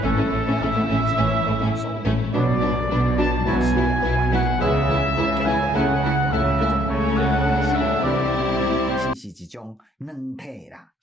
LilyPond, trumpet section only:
\new Staff \with { instrumentName = "Trumpet section" } { \time 4/4 \key a \major \tempo 4 = 105 a'4 e''2~ e''8 r8 | d''4. a''8 gis''4. fis''8 | e''4. gis''8 fis''4 e''4 | cis''8 fis''4 e''8 d''4. c''8 | }